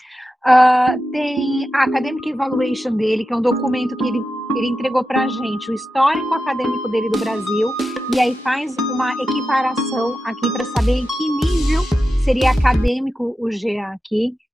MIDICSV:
0, 0, Header, 1, 5, 480
1, 0, Start_track
1, 0, Key_signature, -4, "minor"
1, 0, Tempo, 659341
1, 636, Time_signature, 4, 2, 24, 8
1, 9376, End_track
2, 0, Start_track
2, 0, Title_t, "Synth bell"
2, 0, Program_c, 0, 98
2, 635, Note_on_c, 0, 84, 93
2, 836, Note_off_c, 0, 84, 0
2, 995, Note_on_c, 0, 84, 79
2, 1096, Note_off_c, 0, 84, 0
2, 1356, Note_on_c, 0, 87, 73
2, 1456, Note_off_c, 0, 87, 0
2, 1595, Note_on_c, 0, 87, 99
2, 1934, Note_off_c, 0, 87, 0
2, 2556, Note_on_c, 0, 87, 93
2, 2656, Note_off_c, 0, 87, 0
2, 2917, Note_on_c, 0, 84, 74
2, 3017, Note_off_c, 0, 84, 0
2, 3277, Note_on_c, 0, 85, 76
2, 3377, Note_off_c, 0, 85, 0
2, 3757, Note_on_c, 0, 87, 73
2, 3857, Note_off_c, 0, 87, 0
2, 4475, Note_on_c, 0, 84, 97
2, 4676, Note_off_c, 0, 84, 0
2, 4836, Note_on_c, 0, 84, 70
2, 4936, Note_off_c, 0, 84, 0
2, 5196, Note_on_c, 0, 87, 76
2, 5296, Note_off_c, 0, 87, 0
2, 5436, Note_on_c, 0, 87, 91
2, 5774, Note_off_c, 0, 87, 0
2, 6396, Note_on_c, 0, 87, 104
2, 6496, Note_off_c, 0, 87, 0
2, 6755, Note_on_c, 0, 84, 74
2, 6856, Note_off_c, 0, 84, 0
2, 7115, Note_on_c, 0, 85, 67
2, 7216, Note_off_c, 0, 85, 0
2, 7596, Note_on_c, 0, 87, 71
2, 7696, Note_off_c, 0, 87, 0
2, 8075, Note_on_c, 0, 85, 73
2, 8176, Note_off_c, 0, 85, 0
2, 9376, End_track
3, 0, Start_track
3, 0, Title_t, "Synth pluck"
3, 0, Program_c, 1, 84
3, 634, Note_on_c, 1, 60, 88
3, 636, Note_on_c, 1, 63, 81
3, 637, Note_on_c, 1, 65, 80
3, 639, Note_on_c, 1, 68, 97
3, 966, Note_off_c, 1, 60, 0
3, 967, Note_off_c, 1, 63, 0
3, 968, Note_off_c, 1, 65, 0
3, 969, Note_off_c, 1, 68, 0
3, 994, Note_on_c, 1, 60, 77
3, 996, Note_on_c, 1, 63, 65
3, 997, Note_on_c, 1, 65, 68
3, 999, Note_on_c, 1, 68, 79
3, 1326, Note_off_c, 1, 60, 0
3, 1327, Note_off_c, 1, 63, 0
3, 1328, Note_off_c, 1, 65, 0
3, 1329, Note_off_c, 1, 68, 0
3, 1354, Note_on_c, 1, 60, 74
3, 1356, Note_on_c, 1, 63, 68
3, 1357, Note_on_c, 1, 65, 66
3, 1359, Note_on_c, 1, 68, 81
3, 1576, Note_off_c, 1, 60, 0
3, 1577, Note_off_c, 1, 63, 0
3, 1577, Note_off_c, 1, 65, 0
3, 1578, Note_off_c, 1, 68, 0
3, 1834, Note_on_c, 1, 60, 76
3, 1836, Note_on_c, 1, 63, 70
3, 1837, Note_on_c, 1, 65, 67
3, 1838, Note_on_c, 1, 68, 87
3, 1963, Note_off_c, 1, 60, 0
3, 1964, Note_off_c, 1, 63, 0
3, 1964, Note_off_c, 1, 65, 0
3, 1965, Note_off_c, 1, 68, 0
3, 2554, Note_on_c, 1, 58, 92
3, 2555, Note_on_c, 1, 61, 80
3, 2557, Note_on_c, 1, 63, 84
3, 2558, Note_on_c, 1, 68, 101
3, 2886, Note_off_c, 1, 58, 0
3, 2887, Note_off_c, 1, 61, 0
3, 2888, Note_off_c, 1, 63, 0
3, 2888, Note_off_c, 1, 68, 0
3, 2913, Note_on_c, 1, 58, 76
3, 2915, Note_on_c, 1, 61, 67
3, 2916, Note_on_c, 1, 63, 67
3, 2918, Note_on_c, 1, 68, 81
3, 3246, Note_off_c, 1, 58, 0
3, 3247, Note_off_c, 1, 61, 0
3, 3247, Note_off_c, 1, 63, 0
3, 3248, Note_off_c, 1, 68, 0
3, 3274, Note_on_c, 1, 58, 74
3, 3275, Note_on_c, 1, 61, 72
3, 3277, Note_on_c, 1, 63, 70
3, 3278, Note_on_c, 1, 68, 85
3, 3496, Note_off_c, 1, 58, 0
3, 3496, Note_off_c, 1, 61, 0
3, 3497, Note_off_c, 1, 63, 0
3, 3498, Note_off_c, 1, 68, 0
3, 3754, Note_on_c, 1, 58, 75
3, 3755, Note_on_c, 1, 61, 69
3, 3756, Note_on_c, 1, 63, 66
3, 3758, Note_on_c, 1, 68, 84
3, 3883, Note_off_c, 1, 58, 0
3, 3883, Note_off_c, 1, 61, 0
3, 3884, Note_off_c, 1, 63, 0
3, 3885, Note_off_c, 1, 68, 0
3, 4474, Note_on_c, 1, 60, 91
3, 4475, Note_on_c, 1, 63, 86
3, 4476, Note_on_c, 1, 65, 80
3, 4478, Note_on_c, 1, 68, 100
3, 4806, Note_off_c, 1, 60, 0
3, 4807, Note_off_c, 1, 63, 0
3, 4807, Note_off_c, 1, 65, 0
3, 4808, Note_off_c, 1, 68, 0
3, 4834, Note_on_c, 1, 60, 73
3, 4835, Note_on_c, 1, 63, 64
3, 4837, Note_on_c, 1, 65, 67
3, 4838, Note_on_c, 1, 68, 83
3, 5166, Note_off_c, 1, 60, 0
3, 5167, Note_off_c, 1, 63, 0
3, 5168, Note_off_c, 1, 65, 0
3, 5168, Note_off_c, 1, 68, 0
3, 5194, Note_on_c, 1, 60, 74
3, 5195, Note_on_c, 1, 63, 67
3, 5197, Note_on_c, 1, 65, 69
3, 5198, Note_on_c, 1, 68, 82
3, 5416, Note_off_c, 1, 60, 0
3, 5417, Note_off_c, 1, 63, 0
3, 5417, Note_off_c, 1, 65, 0
3, 5418, Note_off_c, 1, 68, 0
3, 5674, Note_on_c, 1, 60, 77
3, 5675, Note_on_c, 1, 63, 73
3, 5677, Note_on_c, 1, 65, 69
3, 5678, Note_on_c, 1, 68, 88
3, 5803, Note_off_c, 1, 60, 0
3, 5803, Note_off_c, 1, 63, 0
3, 5804, Note_off_c, 1, 65, 0
3, 5805, Note_off_c, 1, 68, 0
3, 6394, Note_on_c, 1, 58, 87
3, 6396, Note_on_c, 1, 61, 85
3, 6397, Note_on_c, 1, 63, 82
3, 6399, Note_on_c, 1, 68, 98
3, 6726, Note_off_c, 1, 58, 0
3, 6727, Note_off_c, 1, 61, 0
3, 6728, Note_off_c, 1, 63, 0
3, 6729, Note_off_c, 1, 68, 0
3, 6754, Note_on_c, 1, 58, 73
3, 6756, Note_on_c, 1, 61, 68
3, 6757, Note_on_c, 1, 63, 66
3, 6759, Note_on_c, 1, 68, 78
3, 7086, Note_off_c, 1, 58, 0
3, 7087, Note_off_c, 1, 61, 0
3, 7088, Note_off_c, 1, 63, 0
3, 7089, Note_off_c, 1, 68, 0
3, 7114, Note_on_c, 1, 58, 74
3, 7115, Note_on_c, 1, 61, 68
3, 7117, Note_on_c, 1, 63, 70
3, 7118, Note_on_c, 1, 68, 83
3, 7336, Note_off_c, 1, 58, 0
3, 7337, Note_off_c, 1, 61, 0
3, 7337, Note_off_c, 1, 63, 0
3, 7338, Note_off_c, 1, 68, 0
3, 7594, Note_on_c, 1, 58, 77
3, 7595, Note_on_c, 1, 61, 70
3, 7597, Note_on_c, 1, 63, 68
3, 7598, Note_on_c, 1, 68, 86
3, 7723, Note_off_c, 1, 58, 0
3, 7723, Note_off_c, 1, 61, 0
3, 7724, Note_off_c, 1, 63, 0
3, 7725, Note_off_c, 1, 68, 0
3, 8314, Note_on_c, 1, 60, 92
3, 8316, Note_on_c, 1, 63, 84
3, 8317, Note_on_c, 1, 65, 86
3, 8318, Note_on_c, 1, 68, 104
3, 8443, Note_off_c, 1, 60, 0
3, 8444, Note_off_c, 1, 63, 0
3, 8444, Note_off_c, 1, 65, 0
3, 8445, Note_off_c, 1, 68, 0
3, 8674, Note_on_c, 1, 60, 75
3, 8676, Note_on_c, 1, 63, 67
3, 8677, Note_on_c, 1, 65, 69
3, 8678, Note_on_c, 1, 68, 85
3, 8803, Note_off_c, 1, 60, 0
3, 8804, Note_off_c, 1, 63, 0
3, 8805, Note_off_c, 1, 65, 0
3, 8805, Note_off_c, 1, 68, 0
3, 9034, Note_on_c, 1, 60, 77
3, 9036, Note_on_c, 1, 63, 70
3, 9037, Note_on_c, 1, 65, 70
3, 9038, Note_on_c, 1, 68, 86
3, 9163, Note_off_c, 1, 60, 0
3, 9164, Note_off_c, 1, 63, 0
3, 9164, Note_off_c, 1, 65, 0
3, 9165, Note_off_c, 1, 68, 0
3, 9273, Note_on_c, 1, 60, 91
3, 9275, Note_on_c, 1, 63, 82
3, 9276, Note_on_c, 1, 65, 82
3, 9277, Note_on_c, 1, 68, 100
3, 9376, Note_off_c, 1, 60, 0
3, 9376, Note_off_c, 1, 63, 0
3, 9376, Note_off_c, 1, 65, 0
3, 9376, Note_off_c, 1, 68, 0
3, 9376, End_track
4, 0, Start_track
4, 0, Title_t, "808-style bass"
4, 0, Program_c, 2, 38
4, 8316, Note_on_c, 2, 29, 102
4, 8595, Note_off_c, 2, 29, 0
4, 8675, Note_on_c, 2, 29, 100
4, 8955, Note_off_c, 2, 29, 0
4, 9036, Note_on_c, 2, 31, 83
4, 9223, Note_off_c, 2, 31, 0
4, 9276, Note_on_c, 2, 29, 112
4, 9376, Note_off_c, 2, 29, 0
4, 9376, End_track
5, 0, Start_track
5, 0, Title_t, "Drums"
5, 5198, Note_on_c, 9, 38, 109
5, 5270, Note_off_c, 9, 38, 0
5, 5674, Note_on_c, 9, 38, 67
5, 5747, Note_off_c, 9, 38, 0
5, 5797, Note_on_c, 9, 37, 89
5, 5870, Note_off_c, 9, 37, 0
5, 5916, Note_on_c, 9, 38, 118
5, 5989, Note_off_c, 9, 38, 0
5, 7717, Note_on_c, 9, 37, 93
5, 7790, Note_off_c, 9, 37, 0
5, 7836, Note_on_c, 9, 36, 105
5, 7836, Note_on_c, 9, 38, 88
5, 7909, Note_off_c, 9, 36, 0
5, 7909, Note_off_c, 9, 38, 0
5, 8316, Note_on_c, 9, 36, 110
5, 8316, Note_on_c, 9, 49, 96
5, 8389, Note_off_c, 9, 36, 0
5, 8389, Note_off_c, 9, 49, 0
5, 8675, Note_on_c, 9, 36, 86
5, 8748, Note_off_c, 9, 36, 0
5, 9038, Note_on_c, 9, 38, 115
5, 9111, Note_off_c, 9, 38, 0
5, 9154, Note_on_c, 9, 36, 88
5, 9227, Note_off_c, 9, 36, 0
5, 9276, Note_on_c, 9, 36, 94
5, 9348, Note_off_c, 9, 36, 0
5, 9376, End_track
0, 0, End_of_file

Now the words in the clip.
Uh, tem a Academic Evaluation dele, que é um documento que ele, ele entregou para a gente, o histórico acadêmico dele do Brasil, e aí faz uma equiparação aqui para saber em que nível seria acadêmico o GA aqui.